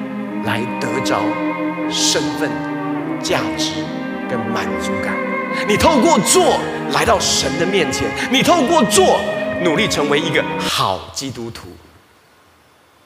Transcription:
Already playing: C3 G#3 C4 G#4
0.28 D#4
0.65 C3 G3 C5
1.07 F3
1.84 G#4
2.25 D#3 D4 G4
2.67 D#3
3.05 C4 D#4
3.45 A#3
3.85 D#2 G3 C4 G4
4.25 A#3
4.66 C4 C5
5.45 F3 C4
6.21 D#3 A#3
6.43 A#4
6.61 G#4
6.82 G4
6.98 F2 G#2 G#3 G#4
7.19 C#3
7.38 F3 C4
7.59 G#3
7.78 F3 C#4
7.99 C#3
8.18 G#2 C4
8.40 C#3
8.59 F2 F3 A#3 D#5
8.81 G#3
8.99 F3 G#3
9.20 C#3
9.36 G#2 C4
9.57 C#3
9.74 F3 C#4 C#5
9.96 G#3
10.14 F#2 C3 D#4 B4
10.35 D#3
10.54 F#3

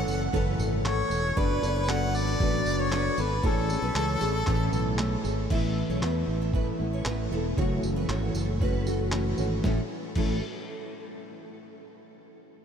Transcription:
Already playing: E3 A3 C#4 A4 F#5
0.07 F#1 A4, tambourine
0.32 F#1 F#2 C#3 E3 A3 C#4 A4 B4, kick
0.59 G#1 A4, tambourine
0.84 E3 A3 C#4 A4 C#5, clap
1.10 E1, tambourine
1.36 F#1 F#3 B3 D4 A4 B4 D5, kick
1.62 F#1 B3 D4 A4, tambourine
1.75 C#5
1.88 F#3 B3 D4 A4 B4 F#5, clap
2.14 G#1 D5, tambourine
2.27 A4
2.40 A1 F#3 B3 D4 A4 B4, kick
2.65 F#1, tambourine
2.79 C#5
2.92 F#3 B3 D4 A4 B4, clap
3.18 G#1 B3 D4 A4 B4, tambourine
3.43 A1 A2 E3 A3 C#4 G#4 A4 C#5, kick
3.69 A3 C#4 G#4, tambourine
3.82 B1 B4
3.95 C#2 E3 A3 C#4 G#4 C#5, clap
4.21 A1 A3 C#4 G#4 A4, tambourine
4.47 A1 A2 E3 A3 C#4 B4, kick, clap
4.73 B1 A4, tambourine
4.98 E3 A3 C#4 G#4, clap
5.24 G#1 A3 C#4 G#4, tambourine
5.50 A1 A2 E3 A3 B3 E4 E5, kick, crash
5.89 B1 C#5
6.02 E2 E3 A3 B3 E4 B4, clap
6.28 A1
6.42 A4
6.53 E3 A3 B3 E4 B4, kick
6.79 A1 A3 B3 E4
6.93 C#5
7.05 A1 E3 A3 B3 E4 B4, clap
7.32 E1 A3 B3 E4 A4
7.57 F#1 F#2 C#3 E3 A3 C#4 F#4 C#5, kick
7.83 F#1, tambourine
7.96 B4
8.09 G#1 E3 A3 C#4 F#4 C#5, clap
8.34 F#1 A4, tambourine
8.60 E3 A3 C#4 F#4 B4, kick
8.87 E3 A3 C#4 F#4 A4, tambourine
9.12 E3 A3 C#4 F#4, clap
9.38 G#1 E3 A3 C#4 F#4, tambourine
9.63 A1 A2 E3 A3 C#4 E4 A4, kick, snare
10.15 A1 A2 E3 A3 C#4 E4 A4, kick, crash

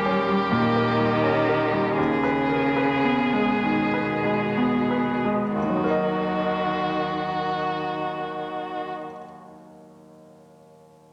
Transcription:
Already playing: D#2 G3 G4 G#4 A#4
0.06 C#4
0.28 G3
0.51 A#2 D#3
0.76 A#4
0.99 G3
1.23 C#4
1.48 A#4
1.73 G3
1.96 D#2 C#3 G#4
2.23 B4
2.50 A#4
2.76 B4
3.04 B3
3.33 G#3
3.63 B2 D#3
3.94 B4
4.25 G#3
4.57 B3
4.91 B4
5.25 G#3
5.55 D#2 D#3 F#4
5.63 D#3
5.70 F#3
5.77 D#4
5.84 A#4
5.91 D#5

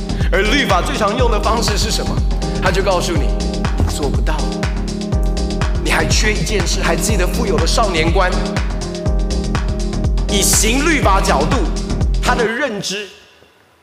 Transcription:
Already playing: F3 G#3 D#4 F4 G4 D#5 G5
0.09 F1, closed hi-hat, low conga, shaker
0.21 kick, shaker
0.34 closed hi-hat, shaker
0.45 F1 F3 G#3 D#4 G4, open hi-hat, shaker
0.58 closed hi-hat, shaker
0.70 kick, clap, shaker
0.83 closed hi-hat, low conga, shaker
0.94 open hi-hat, high conga, shaker
1.08 closed hi-hat, shaker
1.18 F1 F3 G#3 D#4 G4, kick, shaker
1.32 closed hi-hat, shaker
1.43 A#1, open hi-hat, shaker
1.57 F1, closed hi-hat, shaker
1.68 kick, clap, shaker
1.81 kick, closed hi-hat, high conga, shaker
1.93 open hi-hat, shaker
2.06 F1, closed hi-hat, low conga, shaker
2.17 kick, shaker
2.31 closed hi-hat, high conga, shaker
2.41 G#1 F3 G#3 D#4 G4, open hi-hat, shaker
2.55 F1, closed hi-hat, shaker
2.66 kick, clap, shaker
2.80 closed hi-hat, low conga, shaker
2.91 open hi-hat, shaker
3.04 closed hi-hat, shaker
3.15 F1 F3 G#3 D#4 G4, kick, shaker
3.29 closed hi-hat, shaker
3.40 A#1, open hi-hat, shaker
3.54 F1, closed hi-hat, shaker
3.65 kick, clap, shaker
3.78 closed hi-hat, high conga, shaker
3.89 open hi-hat, shaker
4.02 F1, closed hi-hat, low conga, shaker
4.14 kick, shaker
4.27 closed hi-hat, shaker
4.38 F1 F3 G#3 D#4 G4, open hi-hat, shaker
4.52 closed hi-hat, shaker
4.63 kick, clap, shaker
4.76 closed hi-hat, low conga, shaker
4.88 open hi-hat, high conga, shaker
5.01 closed hi-hat, shaker
5.12 F1 F3 G#3 D#4 G4, kick, shaker
5.26 closed hi-hat, shaker
5.37 A#1, open hi-hat, shaker
5.50 F1, closed hi-hat, shaker
5.62 kick, clap, shaker
5.75 kick, closed hi-hat, high conga, shaker
5.86 open hi-hat, shaker
5.99 F1, closed hi-hat, low conga, shaker
6.11 kick, shaker
6.24 closed hi-hat, high conga, shaker
6.35 G#1, open hi-hat, shaker
6.49 F1, closed hi-hat, shaker
6.60 kick, clap, shaker
6.73 closed hi-hat, low conga, shaker
6.84 F3 G#3 D#4 G4, open hi-hat, shaker
6.98 closed hi-hat, shaker
7.09 F1 F3 G#3 D#4 G4, kick, shaker
7.23 closed hi-hat, shaker
7.34 A#1, open hi-hat, shaker
7.47 F1, closed hi-hat, shaker
7.58 kick, clap, shaker
7.71 closed hi-hat, high conga, shaker
7.83 open hi-hat, shaker
7.96 F1, closed hi-hat, low conga, shaker
8.07 kick, shaker
8.21 closed hi-hat, shaker
8.31 F1 F3 G#3 D#4 G4, open hi-hat, shaker
8.46 closed hi-hat, shaker
8.57 kick, clap, shaker
8.70 closed hi-hat, low conga, shaker
8.81 open hi-hat, high conga, shaker
8.95 closed hi-hat, shaker
9.05 F1 F3 G#3 D#4 G4, kick, shaker
9.19 closed hi-hat, shaker
9.30 A#1, open hi-hat, shaker
9.44 F1, closed hi-hat, shaker
9.55 kick, clap, shaker
9.68 kick, closed hi-hat, high conga, shaker
9.80 open hi-hat, shaker
9.93 F1, closed hi-hat, low conga, shaker
10.04 kick, shaker
10.18 closed hi-hat, high conga, shaker
10.28 G#1 F3 G#3 D#4 G4, open hi-hat, shaker
10.42 F1, closed hi-hat, shaker
10.53 kick, clap, shaker
10.66 closed hi-hat, low conga, shaker
10.78 open hi-hat, shaker
10.91 closed hi-hat, shaker
11.02 F1 F3 G#3 D#4 G4, kick, shaker
11.16 closed hi-hat, shaker
11.27 A#1, open hi-hat, shaker
11.40 F1, closed hi-hat, shaker
11.52 kick, clap, shaker
11.65 closed hi-hat, high conga, shaker
11.76 open hi-hat, shaker
11.90 F1, closed hi-hat, low conga, shaker
12.01 kick, shaker
12.14 closed hi-hat, shaker
12.25 F1 F3 G#3 D#4 G4, open hi-hat, shaker
12.39 closed hi-hat, shaker

